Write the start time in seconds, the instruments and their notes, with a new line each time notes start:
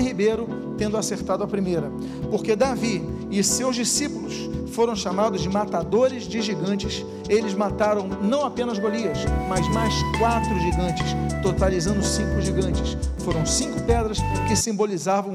0.04 analog synth pad D2 D3 F#3 C4 E4 B4, shaker
0.33 high conga, shaker
0.46 tine electric piano D3 A3 C4 E4, shaker
0.50 tine electric piano F#4 B4
0.62 shaker
0.78 high conga, low conga
0.90 shaker
1.07 shaker
1.19 high conga, shaker
1.49 shaker
1.64 high conga, shaker
1.76 tine electric piano D3 A3 C4 E4 F#4 B4, shaker
2.06 shaker
2.22 tine electric piano D3 A3 C4 E4 F#4 B4, high conga, low conga, shaker
2.35 shaker
2.64 high conga, shaker
2.77 tine electric piano D3 A3 C4 E4, shaker
2.81 tine electric piano F#4 B4
2.92 shaker
3.09 high conga, low conga
3.21 shaker
3.37 shaker
3.48 tine electric piano D3 A3 C4 E4 F#4 B4, high conga, shaker
3.79 shaker
3.94 tine electric piano D3 A3 C4 E4 F#4 B4, high conga, shaker
4.08 shaker
4.23 tine electric piano D3 A3 C4 E4 F#4 B4
4.36 shaker
4.53 high conga, low conga, shaker
4.65 analog synth pad G2 B3 F#4 A4, shaker
4.94 high conga, shaker
5.08 tine electric piano G3 D4 F#4, shaker
5.12 tine electric piano A4 B4
5.23 shaker
5.40 high conga, low conga
5.51 shaker
5.67 shaker
5.80 high conga, shaker
6.08 shaker
6.25 high conga, shaker
6.37 tine electric piano G3 D4 F#4 A4 B4, shaker
6.67 shaker
6.82 tine electric piano G3 D4 F#4 A4 B4, high conga, low conga, shaker
6.95 analog synth pad B4, shaker
7.24 high conga, shaker
7.39 tine electric piano G3 D4 F#4, shaker
7.43 tine electric piano A4 B4
7.53 shaker
7.70 high conga, low conga
7.83 shaker
7.99 shaker
8.10 tine electric piano G3 D4 F#4 A4 B4, high conga, shaker
8.40 shaker
8.55 tine electric piano G3 D4 F#4 A4 B4, high conga, shaker
8.70 flute D5, shaker
8.84 tine electric piano G3 D4 F#4 A4 B4
8.98 flute E5, shaker
9.14 high conga, low conga, shaker
9.24 fingered electric bass D2, tine electric piano D3 A3 C4 E4 F#4 B4, analog synth pad D3 C4 D4 E4 B4, kick, shaker
9.28 flute F#5
9.56 fingered electric bass D2, flute B5, high conga, shaker
9.69 tine electric piano D3 A3 C4 E4, shaker
9.74 tine electric piano F#4 B4
9.85 shaker
10.00 high conga, low conga
10.14 flute A5, cross-stick, shaker
10.31 shaker
10.42 high conga, shaker
10.71 flute F#5, kick, shaker
10.87 high conga, shaker
10.99 fingered electric bass D2, tine electric piano D3 A3 C4 E4 F#4 B4, cross-stick, shaker
11.29 flute E5, shaker
11.44 tine electric piano D3 A3 C4 E4 F#4 B4, high conga, low conga, shaker
11.58 fingered electric bass D2, flute D5, kick, shaker
11.87 fingered electric bass D2, high conga, shaker
12.00 tine electric piano D3 A3 C4 E4 F#4
12.05 tine electric piano B4, shaker
12.17 shaker
12.32 high conga, low conga
12.45 shaker
12.61 shaker
12.71 tine electric piano D3 A3 C4 E4 F#4 B4, kick, high conga, shaker
13.02 kick, shaker
13.17 tine electric piano D3 A3 C4 E4 F#4 B4, high conga, shaker
13.31 fingered electric bass A1, flute E5, cross-stick, shaker
13.45 tine electric piano D3 A3 C4 E4 F#4 B4, kick
13.60 flute E5, shaker
13.77 high conga, low conga, shaker
13.88 fingered electric bass G1, analog synth pad A3 A4, flute G5, kick, shaker
14.18 fingered electric bass G1, flute A5, high conga, shaker
14.30 tine electric piano F#3 G3 D4
14.35 tine electric piano A4 B4, shaker
14.48 shaker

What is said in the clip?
ribeiro, tendo acertado a primeira? Porque Davi e seus discípulos foram chamados de matadores de gigantes. Eles mataram não apenas Golias, mas mais quatro gigantes, totalizando cinco gigantes. Foram cinco pedras que simbolizavam